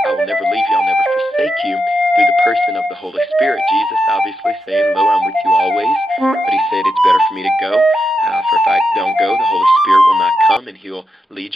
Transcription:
flute
0.04 C5
0.17 D5
0.29 E5
0.42 F5
0.55 G5
0.68 A5
0.79 G5
1.06 C5
1.32 D5
1.46 E5
1.59 F5
3.17 D5
3.30 D#5
3.43 F5
3.56 G5
3.68 A5
3.82 A#5
3.93 A5
4.18 G5
4.44 F5
4.71 D5
4.96 A5
5.21 G5
5.34 F5
5.45 A5
5.59 G5
5.70 F5
5.83 A5
5.95 G5
6.08 F5
6.20 C4
6.34 F5
6.44 G5
6.58 A5
6.69 A#5
6.83 C6
6.95 B5
7.19 A5
7.45 G5
7.70 D#5
7.94 A#5
8.18 A5
8.31 G5
8.43 A#5
8.56 A5
8.67 G5
8.80 A#5
8.92 A5
9.04 G5
9.15 F5
9.28 G5
9.39 A5
9.52 A#5
9.63 C6
9.76 D6
9.87 C6
10.12 A#5
10.37 A5
10.51 G5

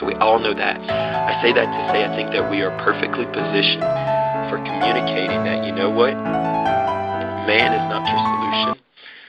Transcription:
grand piano
Already playing: D2 F#3 A3 D4 D5 D6
0.34 F#3 A3 D4
0.89 A1 E5
0.99 G#5
1.14 F#5 A5
1.41 A3 C#4
1.50 B5
1.64 A5
1.77 G#5
1.88 E3 A3 C#4 C#5 F#5
2.36 A1 B4 E5
2.86 G#3 D4
3.38 E3 G#3 D4
3.81 C#2 E5
3.96 G#5
4.07 E5 A5
4.34 A3 C#4
4.69 G#5
4.81 E3 A3 C#4 C#5 F#5
5.28 A2 C#5 E5
5.78 A3 C#4
6.25 E3 A3 C#4
6.33 F#5
6.44 A5
6.54 G#5
6.65 G2 E5 G5
6.87 G5 B5
7.14 B3 E4
7.60 E3 B3 E4 E5 G5
7.94 B5
8.05 A2 A5
8.16 B5
8.25 A5 C#6
8.51 A3 E4
8.63 D6

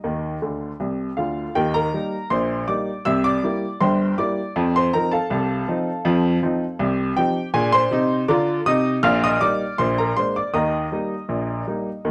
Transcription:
upright piano
Already playing: D#5 A#5 D#6
0.04 D#2 D#3
0.42 D2 D3
0.80 C2 C3
1.17 D2 D3 F4 F5
1.55 D#2 D#3 G4 G5
1.74 A#4 A#5
1.94 G3 A#3 D#4
2.30 A#1 A#2 C5 C6
2.68 G3 A#3 D#4 D5 D6
3.05 C2 C3 E5 E6
3.24 D5 D6
3.43 G3 A#3 E4
3.80 G1 G2 C5 G5 C6
4.18 G3 A#3 E4 D5 D6
4.56 F2 F3
4.76 C5 C6
4.93 F3 C4 D#4 A#4 A#5
5.11 A4 F5 A5
5.30 C2 C3
5.68 F3 C4 D#4
6.05 F2 F3
6.43 F3 C4 D#4
6.79 C2 C3
7.17 F3 C4 D#4 G4 G5
7.54 A#2 D4 G#4 G#5
7.72 C5 C6
7.91 C3 D#4
8.28 D3 F4 D5 A#5 D6
8.66 C3 D#4 D#5 D#6
9.03 A#1 A#2 F5 F6
9.24 D#5 D#6
9.41 G3 A#3 D#4 D5 D6
9.78 A#1 A#2 C5 C6
9.98 A#4 A#5
10.16 G#3 A#3 D4 C5 C6
10.36 D5 D6
10.54 D#2 D#3 D#5 A#5 D#6
10.92 G3 A#3 D#4
11.29 A#1 A#2
11.67 G3 A#3 D#4
12.05 D#2 D#3

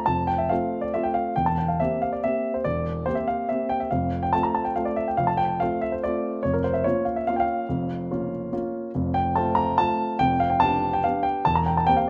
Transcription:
grand piano
0.06 F1 F2 A5
0.27 G5
0.38 E5
0.49 A3 C4 F4 F5
0.81 D5
0.94 A3 C4 F4 E5
1.03 G5
1.14 F5
1.36 E1 E2 G5
1.46 A5
1.58 G5
1.68 F5
1.80 A#3 C4 G4 E5
2.02 F5
2.13 D5
2.24 A#3 C4 G4 E5
2.54 C5
2.64 E1 E2 D5
3.06 A#3 C4 G4 C5
3.15 E5
3.28 F5
3.49 A#3 C4 G4 E5
3.69 G5
3.80 E5
3.91 F1 F2 F5
4.23 G5
4.33 A3 C4 F4 A5
4.43 A#5
4.55 A5
4.65 G5
4.76 A3 C4 F4 F5
4.85 D5
4.96 E5
5.08 G5
5.17 F1 F2 F5
5.27 A5
5.37 G5
5.60 A3 C4 F4 F5
5.81 E5
5.92 C5
6.03 A3 C4 F4 D5
6.43 F1 F2 C#5
6.53 A#4
6.64 C5
6.74 E5
6.84 A#3 C#4 F4 C#5
7.05 F5
7.16 E5
7.27 A#3 C#4 F4 F5
7.36 F5 G5
7.69 F1 F2
8.11 A#3 C#4 F4
8.52 A#3 C#4 F4
8.95 F1 F2
9.14 G5
9.36 A3 C4 F4 A5
9.55 A#5
9.78 A3 C4 F4 A5
10.19 F1 F2 G5
10.40 F5
10.50 G5
10.60 B3 D4 G4 A5
10.93 G5
11.04 B3 D4 G4 F5
11.23 G5
11.45 E1 E2 A5
11.55 A#5
11.66 G5
11.77 A5
11.87 A#3 C4 G4 G5
11.97 F5

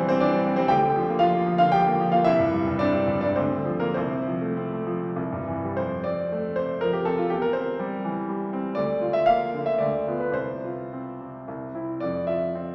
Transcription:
grand piano
Already playing: E1 E2 G3 C4 D4 C5 D5
0.00 E3
0.09 G3 C4 C5
0.20 E3 D4 D5
0.34 G3
0.46 C4
0.56 G3 C4 C5
0.68 D2 G4 G5
0.83 D3
0.96 F3
1.09 A#3
1.19 F3 F4 F5
1.34 A#3
1.46 F3
1.58 D3 F4 F5
1.72 F3 G4 G5
1.87 A#3
2.00 F3
2.12 A#3 F4 F5
2.24 C2 E4 E5
2.39 G2
2.53 G3
2.67 G2
2.79 C4 D4 D5
2.94 G3
3.07 G2
3.21 G3 D4 D5
3.36 D2 C4 C5
3.51 D3
3.65 F3
3.80 A#3 A#4
3.94 C2 C4 C5
4.11 C3
4.27 F3
4.41 A3
4.57 C4
4.72 A3
4.87 F3
5.02 C3
5.16 C2
5.32 G2
5.48 E3
5.64 G3
5.77 F2 C5
6.04 C4 D5
6.32 A3
6.56 C3 C5
6.81 F3 A#4
6.93 G4
7.05 C4 A4
7.18 F4
7.30 E2 G4
7.42 A#4
7.53 C4 C5
7.79 G3
8.04 E3
8.29 G3
8.53 C4
8.75 D2 D5
9.01 F4
9.13 E5
9.26 A#3 F5
9.54 D3
9.66 E5
9.78 D2 D5
10.08 B3 F4
10.20 B4
10.32 C2 C5
10.64 F4
10.93 C4
11.21 C3
11.48 C2
11.75 C4 E4
12.00 F2 D5
12.27 F4 E5
12.55 C4

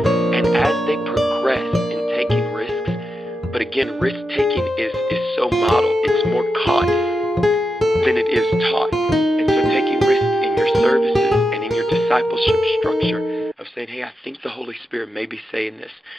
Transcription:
steel-string acoustic guitar
0.04 A#2 F3 A#3 D4 C#5
0.44 A#4
0.59 F3
0.65 C#5
1.16 F2 D5
1.56 A#3
1.73 F3 D5
2.30 A#2 G#4
2.69 G#4
2.88 F3
3.43 F2
3.82 D4
4.01 F3
4.39 G#4
4.57 F2 C5
4.94 C5
5.11 F3
5.52 F4
5.68 F2 A4
6.08 G#4
6.25 F3
6.67 F4
6.82 F2
6.88 G#4
7.37 F3
7.43 G#4
7.81 A4
7.95 F2
8.36 A4
8.53 F3
8.93 F4
9.09 D#3 D#4
9.48 G4
9.64 A#3 F4
10.01 G4
10.21 A#2
10.57 A#4
10.75 A#3 A#4
11.15 G4
11.31 A#2 G#4
11.71 A#4
11.92 F3 A#4
12.47 F2 A4
12.84 D#4
13.03 F3

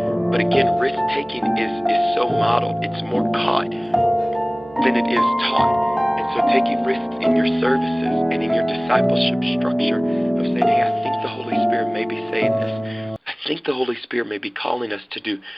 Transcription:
grand piano
Already playing: D1 D2 D3 F3 A3 F4 D5 E5
0.07 F3
0.53 D2 A4 F5
0.97 A5
1.42 A3 D4 F4 G5
1.85 F5
2.29 A1 A4 F5
3.14 A3 D4 F4
3.94 D2 A#4 F5
4.35 A5
4.76 A#3 C4 D4 A#5
5.17 C6
5.58 D2 F5 A#5
5.97 G5
6.39 A#3 F5
6.43 C4 D4
7.24 E2 G#4 E5
7.65 G#5
8.05 G#3 D4 F#5
8.10 E4
8.50 E5
8.92 B1 G#4 E5
8.98 D5
9.05 E5
9.79 G#3 D4 E4
10.62 A2 A4 F5
11.05 A5
11.51 A3 D4 F4 F5
12.42 A2 C#5 E5

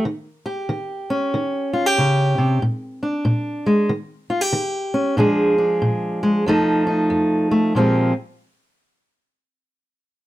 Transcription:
steel-string acoustic guitar
0.05 D#3
0.46 G4
0.69 D#3
1.10 C#4
1.34 D#3
1.73 F4
1.86 G4
1.98 C#3
2.38 C3
2.62 A#2
3.03 D4
3.25 A#2
3.66 G#3
3.89 D#3
4.30 F4
4.41 G4
4.53 D#3
4.94 C#4
5.17 A#2 F3 G#3 D4 G#4
5.58 D4
5.82 A#2
6.23 G#3
6.46 F2 F3 A3 D#4 A4
6.87 D#4
7.10 F2
7.51 A3
7.75 A#2 F3 G#3 C4 G4

